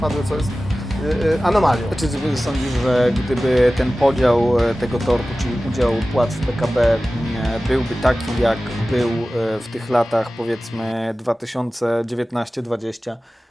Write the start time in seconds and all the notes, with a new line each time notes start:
0.08 C1 C2 G2 C3, snare, open hi-hat
0.30 C2 G2 C3
0.40 kick
0.50 C1 C2 G2 C3, open hi-hat
0.70 C2 G2 C3, kick
0.90 C1 C2 G2 C3, kick, open hi-hat
1.11 C2 G2 C3, kick
1.21 kick
1.32 C1 C2 G2 C3, open hi-hat
1.52 C1 C2 G2 C3, kick
1.72 C1 C2 G2 C3, snare, open hi-hat
1.93 C2 G2 C3
2.04 kick
2.13 G1 G2 D3 G3, snare
2.25 mid tom
2.33 D#1 D#2 A#2 D#3, snare
2.45 snare
2.54 C1 C2 G2 C3, kick, crash
2.75 C#1 C#2 G#2, kick
2.85 C1 C2 G2
2.95 C1 C2 G2, crash
3.05 C1 C2 G2
3.16 C1 C2 G2, kick
3.25 C1 C2 G2
3.35 D#1 D#2 A#2 D#3, snare, crash
3.57 C1 C2 G2 C3, kick
3.77 D#1 D#2 A#2, kick, crash
3.87 C1 C2 G2
3.97 F1 F2 C3
4.08 C1 C2 G2
4.18 C1 C2 G2, kick, crash
4.28 C1 C2 G2
4.39 C1 C2 G2
4.59 C#1 C#2 G#2, kick, crash
4.69 C1 C2 G2
4.80 C1 C2 G2
4.90 C1 C2 G2
5.00 snare, crash
5.10 C1 C2 G2 C3, kick
5.41 F1 F2 C3, kick, crash
5.51 C1 C2 G2
5.62 C1 C2 G2
5.71 C1 C2 G2
5.81 G#1 G#2 D#3 G#3, kick, crash
6.01 G#1 G#2 D#3, kick
6.12 G#1 G#2 D#3
6.22 G#1 G#2 D#3, crash
6.33 G#1 G#2 D#3
6.43 G#1 G#2 D#3, kick
6.53 G#1 G#2 D#3
6.62 A#1 A#2 F3 A#3, snare, crash
6.83 G#1 G#2 D#3 G#3, kick
7.04 A#1 A#2 F3, kick, crash
7.15 G#1 G#2 D#3
7.24 C2 C3 G3
7.34 G#1 G#2 D#3
7.45 A#1 A#2 F3 A#3, kick, crash
7.65 C2 C3 G3 C4, kick
7.85 G#1 G#2 D#3 G#3, crash
8.06 D#2 D#3 A#3 D#4, kick
8.26 D2 D3 A3, snare, crash
8.37 C2 C3 G3, kick
8.47 G#1 G#2 D#3 G#3
8.68 G#1 G#2 D#3 G#3, snare
8.79 mid tom
8.88 D#2 D#3 A#3, mid tom
8.99 D#2 D#3 A#3, snare
9.07 A#2 F3 A#3
9.90 A#2 F3 A#3
10.72 G#2 D#3 G#3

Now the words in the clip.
spadły, co jest mhm. anomalią. Czy sądzisz, że gdyby ten podział tego tortu, czyli udział płat w PKB byłby taki, jak był w tych latach powiedzmy 2019-2020,